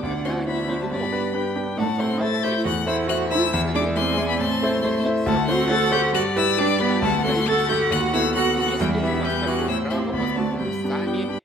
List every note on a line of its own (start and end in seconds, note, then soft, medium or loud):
0.03 0.24 D2 medium
0.03 0.27 D4 medium
0.03 0.46 F#5 medium
0.03 0.12 D6 medium
0.25 0.47 C4 medium
0.25 0.45 D4 soft
0.25 0.45 F#4 soft
0.25 0.45 C5 medium
0.25 0.33 C6 medium
0.47 0.80 B3 medium
0.47 0.67 D4 medium
0.47 0.67 F#4 medium
0.47 0.68 C5 medium
0.47 0.90 E5 medium
0.47 0.82 B5 medium
0.69 0.89 D4 medium
0.69 0.89 F#4 soft
0.69 0.89 C5 medium
0.81 0.91 A3 medium
0.81 0.91 A5 medium
0.90 1.12 G2 medium
0.90 1.56 B3 medium
0.90 1.33 D5 medium
0.90 1.56 B5 loud
1.12 1.32 D4 medium
1.12 1.32 G4 medium
1.12 1.32 B4 medium
1.34 1.54 D4 medium
1.34 1.54 G4 soft
1.34 1.54 B4 soft
1.34 1.79 G5 medium
1.56 1.76 D4 medium
1.56 1.76 G4 medium
1.56 1.77 B4 medium
1.78 1.99 A2 medium
1.78 1.86 A3 medium
1.78 2.21 F#5 medium
1.78 2.01 A5 loud
1.99 2.19 A3 medium
1.99 2.22 C4 medium
1.99 2.19 E4 medium
1.99 2.19 C5 medium
1.99 2.21 C6 loud
2.20 2.41 A3 medium
2.20 2.41 E4 medium
2.20 2.42 A4 medium
2.20 2.41 C5 medium
2.20 2.65 E5 medium
2.20 2.44 A6 loud
2.43 2.64 A3 medium
2.43 2.64 E4 medium
2.43 2.51 G4 medium
2.43 2.64 C5 medium
2.43 2.66 G6 loud
2.64 2.87 E2 medium
2.64 2.72 F#4 loud
2.64 3.12 F#5 medium
2.64 2.87 F#6 loud
2.86 3.07 A3 medium
2.86 3.09 E4 loud
2.86 3.07 E4 medium
2.86 3.07 C5 medium
2.86 2.96 E6 loud
3.07 3.29 A3 medium
3.07 3.29 E4 medium
3.07 3.29 F#4 loud
3.07 3.29 C5 medium
3.07 3.98 E5 medium
3.07 3.17 F#6 loud
3.30 3.51 A3 medium
3.30 3.52 E4 loud
3.30 3.51 E4 medium
3.30 3.51 C5 medium
3.30 3.52 E6 loud
3.52 3.75 E2 medium
3.52 3.60 E4 loud
3.52 3.60 E6 loud
3.74 3.95 G#3 medium
3.74 3.82 D4 loud
3.74 3.95 E4 medium
3.74 3.95 D5 medium
3.74 3.83 D6 loud
3.96 4.16 G#3 medium
3.96 4.28 C4 loud
3.96 4.16 E4 medium
3.96 4.17 D5 medium
3.96 4.41 G#5 medium
3.96 4.28 C6 loud
4.18 4.38 G#3 medium
4.18 4.38 E4 medium
4.18 4.38 D5 medium
4.29 4.38 B3 medium
4.29 4.39 B5 loud
4.38 4.61 A2 medium
4.38 5.03 C4 loud
4.38 4.83 A5 medium
4.38 5.04 C6 loud
4.62 4.82 A3 medium
4.62 4.82 E4 medium
4.62 4.83 C5 medium
4.84 5.04 A3 medium
4.84 5.04 E4 medium
4.84 5.04 C5 medium
4.84 5.30 E5 medium
5.05 5.25 A3 medium
5.05 5.25 E4 medium
5.05 5.26 C5 medium
5.25 5.48 D2 loud
5.25 5.47 A3 loud
5.25 6.15 F#5 loud
5.25 5.47 A5 loud
5.47 5.68 A3 medium
5.47 5.72 C4 loud
5.47 5.69 F#4 medium
5.47 5.69 C5 medium
5.47 5.69 C6 loud
5.70 5.90 A3 medium
5.70 5.90 F#4 medium
5.70 5.94 A4 loud
5.70 5.90 C5 medium
5.70 5.92 A6 loud
5.91 6.12 A3 medium
5.91 6.12 F#4 medium
5.91 6.13 G4 loud
5.91 6.12 C5 medium
5.91 6.00 G6 loud
6.13 6.35 G2 medium
6.13 6.22 F#4 loud
6.13 7.06 D5 loud
6.13 6.22 F#6 loud
6.36 6.56 G3 medium
6.36 6.44 E4 loud
6.36 6.57 G4 medium
6.36 6.57 B4 medium
6.36 6.59 E6 loud
6.58 6.78 G3 medium
6.58 6.81 D4 loud
6.58 6.78 G4 medium
6.58 6.79 B4 medium
6.58 6.82 D6 loud
6.80 7.00 G3 medium
6.80 7.02 B3 loud
6.80 7.00 G4 medium
6.80 7.01 B4 medium
6.80 7.01 B5 loud
7.02 7.24 D2 medium
7.02 7.11 A3 loud
7.02 7.48 F#5 loud
7.02 7.24 A5 loud
7.24 7.44 A3 medium
7.24 7.33 C4 medium
7.24 7.45 F#4 medium
7.24 7.45 A4 medium
7.24 7.49 C6 loud
7.47 7.67 A3 medium
7.47 7.67 F#4 medium
7.47 7.68 A4 medium
7.47 7.68 A4 loud
7.47 8.35 F#5 loud
7.47 7.69 A6 loud
7.69 7.89 A3 medium
7.69 7.90 F#4 medium
7.69 7.93 G4 loud
7.69 7.89 A4 medium
7.69 7.77 G6 loud
7.90 8.12 D#2 medium
7.90 8.13 F#4 loud
7.90 8.00 F#6 loud
8.13 8.34 B3 medium
8.13 8.21 E4 loud
8.13 8.34 F#4 medium
8.13 8.34 A4 medium
8.13 8.34 E6 loud
8.34 8.56 B3 medium
8.34 8.57 F#4 loud
8.34 8.56 F#4 medium
8.34 8.56 A4 medium
8.34 8.79 F#5 medium
8.34 8.57 F#6 loud
8.58 8.78 B3 medium
8.58 8.82 F#4 loud
8.58 8.78 F#4 medium
8.58 8.78 A4 medium
8.58 8.80 F#6 loud
8.80 9.02 E2 medium
8.80 9.04 G3 loud
8.80 9.26 E5 loud
8.80 8.88 G5 loud
9.02 9.22 B3 medium
9.02 9.26 B3 loud
9.02 9.23 E4 medium
9.02 9.23 G4 medium
9.02 9.26 B5 loud
9.24 9.44 B3 medium
9.24 9.44 E4 medium
9.24 9.46 G4 loud
9.24 9.45 G4 medium
9.24 9.71 B4 medium
9.24 9.48 G6 loud
9.46 9.66 B3 medium
9.46 9.67 E4 medium
9.46 9.69 F#4 medium
9.46 9.67 G4 medium
9.46 9.68 F#6 loud
9.68 9.90 A2 medium
9.68 9.77 E4 medium
9.68 10.14 C5 medium
9.68 9.77 E6 loud
9.90 10.12 C4 medium
9.90 10.14 C4 medium
9.90 10.12 E4 medium
9.90 10.12 G4 medium
9.90 9.98 C6 loud
10.12 10.36 D2 medium
10.12 10.40 B3 medium
10.12 10.60 D5 medium
10.12 10.37 B5 medium
10.35 10.60 A3 medium
10.35 10.57 C4 soft
10.35 10.58 D4 soft
10.35 10.58 F#4 medium
10.35 10.58 A5 medium
10.58 10.82 G2 medium
10.58 11.39 G3 medium
10.58 11.39 G5 medium
10.58 11.01 B5 medium
10.84 11.04 B3 soft
10.84 11.05 D4 soft
10.84 11.05 G4 soft
11.06 11.27 B3 soft
11.06 11.27 D4 soft
11.06 11.28 G4 medium
11.06 11.15 G5 medium
11.29 11.39 B3 soft
11.29 11.39 D4 soft
11.29 11.39 G4 medium
11.29 11.39 B5 medium